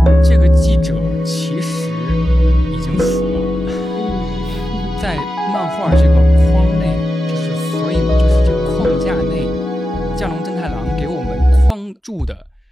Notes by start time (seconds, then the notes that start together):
0.02 C#2 E3 B3 D#4 B4 C#6
0.06 C#4 D#4 C#5
0.12 G#4
0.62 B1
0.79 G#1
2.09 A1
2.25 B1
2.62 F1
2.93 F#3 B3 G#4 F#5 B5
2.98 F#1 C#4 E4 B4
3.04 G#4
3.35 F#1
4.08 E1
5.01 F#1
5.18 B5
5.37 G#5
5.55 E5
5.85 E3 B3
5.90 C#2 C#4 D#4 B4 C#5 D#5 C#6
5.96 G#4
6.48 B1
6.64 G#1
7.73 D#4 G#4
7.94 A1 F#4 B4
8.09 B1 G#4 D#5
8.30 G#4 C#5
8.47 F1 F#4 B4
8.68 D#4 G#4
8.79 F#3 B3
8.83 F#1 C#4 E4 B4 F#5 G#5
8.89 G#4
9.20 F#1
9.94 E1
10.67 F#1
10.87 G#1
11.23 F#1
11.39 C2